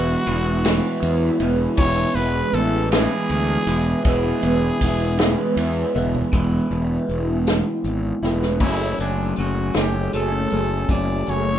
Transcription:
Already playing: E1 E3 G#3 B3 E4 F#4
0.26 E1 E3 G#3 B3 E4, ride
0.64 E3 G#3 B3 E4, snare, ride
1.03 E2, ride
1.40 E1 G#3 B3 E4, ride
1.77 E1 E3 G#3 B3 E4 C#5, kick, crash
2.15 E1 B3 E4 B4, ride
2.20 G#3
2.53 A1 E3 G#3 B3 A4, ride
2.58 E4
2.92 E3 G#3 B3 E4 G#4, snare, ride
3.30 D2, ride
3.67 E1 G#3 B3 E4, ride
4.05 E1 E3 G#3 B3 E4 G#4, kick, ride
4.42 E1 G#3 B3 E4, ride
4.81 E1 E3 G#3 B3 E4, kick, ride
5.19 E3 G#3 B3 E4, snare, ride
5.57 E2, ride
5.94 E1 G#3 B3 E4, high tom
6.15 floor tom
6.32 E1 E3 G#3 B3 E4, kick, closed hi-hat
6.71 E1, closed hi-hat
7.09 E1, closed hi-hat
7.47 snare, closed hi-hat
7.84 G#1, closed hi-hat
8.22 E1 G#3 B3 E4, snare
8.26 E3
8.42 snare
8.60 F#1 F#3 A3 C#4 E4 G#4, kick, crash
8.98 F#1 F#3 A3 C#4 D4 G#4, closed hi-hat
9.36 F#1 F#3 A3 C#4 F#4 G#4, closed hi-hat
9.74 F#1 F#3 A3 C#4 G4 G#4, snare, closed hi-hat
10.13 F#1 F#3 A3 C#4 G#4 A4, closed hi-hat
10.50 F#1 F#3 A3 C#4 G#4, closed hi-hat
10.89 F#1 F#3 A3 C#4 G#4 D5, kick, closed hi-hat
11.26 F#1 F#3 A3 C#4 G#4 C#5, closed hi-hat

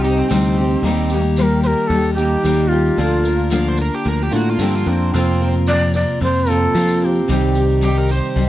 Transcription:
Already playing: C2
0.04 C3 G3 C4 D#4 G4, tambourine
0.18 C4
0.30 D2 C3 G3 C4 D#4 G4, tambourine
0.43 tambourine
0.56 C4 D#4 G4, tambourine
0.70 tambourine
0.83 D#2 D#3 G3 A#3 D#4 G4
1.10 D#4 G4, tambourine
1.14 A#3
1.24 tambourine
1.36 D#3 G3 A#3 D#4 G4 C5, tambourine
1.42 A#4
1.63 D#4 G4 A#4 C5, tambourine
1.67 A#3
1.78 tambourine
1.87 D#2 G3 A4
1.92 A#3 D#4 G4
2.04 tambourine
2.14 G4
2.18 D#3 G3 A#3 D#4 G4, tambourine
2.43 D#2 D#3 G3 A#3 D#4 G4, tambourine
2.68 F4 G4
2.72 A#3 D#4, tambourine
2.86 tambourine
2.98 D2 D3 F3 A#3 D4 F4 A#4, tambourine
3.24 A#3 D4 A#4, tambourine
3.38 tambourine
3.50 D3 F3 A#3 D4 A#4 F5, tambourine
3.68 C5
3.77 A#3 D4 A#4, tambourine
3.82 A#4
3.92 G4, tambourine
4.05 D2 F3 A#3 D4 A#4
4.18 tambourine
4.23 G4
4.31 A2 D3 A#3 D4 F4 A#4, tambourine
4.36 F#4
4.49 F4
4.59 G2 D3 F3 A#3 C4 D4 F4 A#4, tambourine
4.73 F4, tambourine
4.86 F2 A#3 C4 D4 A#4, tambourine
5.13 F2 C3 F3 A#3 C4 F4 A#4
5.40 C4 F4 A#4
5.53 tambourine
5.67 F3 C4 F4 A#4 D5, tambourine
5.94 C4 F4 A#4 D5, tambourine
6.07 tambourine
6.20 F2 F3 C4 F4 A#4 C5
6.34 tambourine
6.47 F2 C3 F3 A#3 F4 A4 A#4, tambourine
6.51 C4
6.74 F2 C3 F3 A#3 C4 F4 A#4, tambourine
6.88 tambourine
7.02 C4 F4 G4 A#4, tambourine
7.15 tambourine
7.28 C2 C3 D#3 G3 C4 D#4 G4
7.55 C4 D#4 G4, tambourine
7.69 tambourine
7.81 C3 G3 C4 D#4 G4, tambourine
7.97 A#4
8.08 C4 D#4 G4 C5, tambourine
8.23 tambourine
8.36 C2 G3 C4 D#4 G4

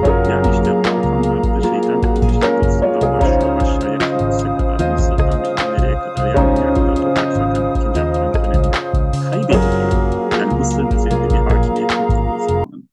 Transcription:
Already playing: A#3 F4 G#4 F5 A#5
0.03 F#1 F#3 C#4 F4, kick, closed hi-hat
0.07 G#4 A#4
0.25 closed hi-hat
0.44 A#3, kick, closed hi-hat
0.65 closed hi-hat
0.84 A#3 F4 G#4, muted fingered electric bass stroke, clap, closed hi-hat
1.03 C#2, closed hi-hat
1.23 closed hi-hat
1.43 kick, closed hi-hat
1.63 A#3 F4 G#4, closed hi-hat
1.83 closed hi-hat
2.02 F#4, muted fingered electric bass stroke, kick, cross-stick, closed hi-hat
2.16 closed hi-hat
2.22 A#1 G#4, kick
2.29 closed hi-hat
2.42 C#4 F4 A#4, clap, closed hi-hat
2.62 F#1, kick, closed hi-hat
2.82 F4 C#5
3.01 C2 G#4 F5, closed hi-hat
3.19 C#2 C#3 C#4 D#4 C5 F5 D#6, kick, closed hi-hat
3.23 F4 C5
3.41 closed hi-hat
3.60 F4, kick, closed hi-hat
3.81 closed hi-hat
4.00 F4 C5 D#5, muted fingered electric bass stroke, clap, closed hi-hat
4.19 G#1, closed hi-hat
4.39 closed hi-hat
4.59 kick, closed hi-hat
4.79 D#2 F4 C5 D#5, closed hi-hat
4.98 kick, closed hi-hat
5.18 C#2 D#5, kick, cross-stick, closed hi-hat
5.32 closed hi-hat
5.45 closed hi-hat
5.57 C5, muted fingered electric bass stroke, clap, closed hi-hat
5.78 C2, kick, closed hi-hat
6.17 C2, closed hi-hat
6.34 C#2 C#3 C#4 D#4, kick, closed hi-hat
6.39 F4 C5
6.56 closed hi-hat
6.75 F4, kick, closed hi-hat
6.96 closed hi-hat
7.15 F4 C5 D#5, muted fingered electric bass stroke, clap, closed hi-hat
7.35 G#1, closed hi-hat
7.55 closed hi-hat
7.75 kick, closed hi-hat
7.94 D#2 F4 C5 D#5, closed hi-hat
8.14 closed hi-hat
8.34 D#5, muted fingered electric bass stroke, kick, cross-stick, closed hi-hat
8.44 closed hi-hat
8.54 C#2, kick, closed hi-hat
8.64 closed hi-hat
8.73 C5, muted fingered electric bass stroke, clap, closed hi-hat
8.93 C#2, kick, closed hi-hat
9.13 C#3, open hi-hat
9.33 closed hi-hat
9.43 closed hi-hat
9.50 F#1 F#3 C#4 F4 G#4 F5 A#5, kick, closed hi-hat, crash
9.54 G#4 A#4
9.62 closed hi-hat
9.72 closed hi-hat
9.91 A#3, kick, closed hi-hat
10.12 closed hi-hat
10.31 A#3 F4 G#4, muted fingered electric bass stroke, clap, closed hi-hat
10.50 C#2, closed hi-hat
10.71 closed hi-hat
10.91 kick, closed hi-hat
11.10 C2 A#3 F4 G#4, closed hi-hat
11.30 kick, closed hi-hat
11.50 A#1 G#4, kick, cross-stick, closed hi-hat
11.63 closed hi-hat
11.76 closed hi-hat
11.89 F4, muted fingered electric bass stroke, clap, closed hi-hat
12.09 G#1, kick, closed hi-hat
12.48 F1, closed hi-hat

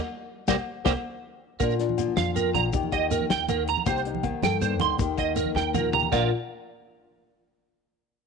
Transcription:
0.48 C2 G3 A#3 C4 G4 A#4 C5, kick, snare, high conga, low agogo, shekere
0.84 C2 G3 A#3 C4 G4 A#4 C5, kick, snare, high conga, low agogo, shekere
1.60 A#2 A#3 D4 F4 A#4, kick, closed hi-hat, high conga, low agogo, shekere
1.70 shekere
1.79 D4, snare, closed hi-hat, low conga
1.89 low conga
1.97 F3, closed hi-hat, high conga, low agogo, shekere
2.08 low conga
2.16 F2 F4 F5, snare, closed hi-hat, low conga, shekere
2.34 F2 A#4, closed hi-hat, high conga, low conga, shekere
2.46 low conga
2.54 A#1 D4 A#5, closed hi-hat, low conga, low agogo
2.72 D#2 D#3 D#4 G4, kick, closed hi-hat, high conga, low conga, shekere
2.83 low conga
2.92 G4 D#5, kick, closed hi-hat, low agogo
3.11 A#3 A#4, closed hi-hat, high conga, shekere
3.21 low conga
3.30 D#2 G5, snare, closed hi-hat
3.49 D#3 A#4, closed hi-hat, high conga, low conga, low agogo, shekere
3.68 A#5, muted nylon-string guitar stroke, closed hi-hat
3.77 low conga
3.86 C2 C3 C4 D#4 G4 C5, kick, closed hi-hat, high conga, low agogo, shekere
3.97 shekere
4.05 D#4, closed hi-hat, low conga
4.15 low conga
4.23 D#3, kick, closed hi-hat, high conga, low agogo
4.33 low conga
4.42 G2 A4 G5, snare, closed hi-hat, low conga, shekere
4.61 G2 C5, closed hi-hat, high conga, low conga, shekere
4.71 low conga
4.80 D2 D#4 C6, closed hi-hat, low conga, low agogo
4.99 D#2 D#3 D#4 G4, kick, closed hi-hat, high conga, low conga, shekere
5.18 D#5, muted nylon-string guitar stroke, kick, closed hi-hat, low agogo
5.36 A#3 A#4, closed hi-hat, high conga, shekere
5.46 low conga
5.55 D#2 A#4 G5, snare
5.74 A#2 A#4, mid tom, high conga, low conga, low agogo, shekere
5.93 G4 A#5, floor tom
6.03 low conga
6.12 A#1 A#2 F3 A#3 D4 F4 A#4 D5 F5, kick, crash, high conga, low agogo, shekere

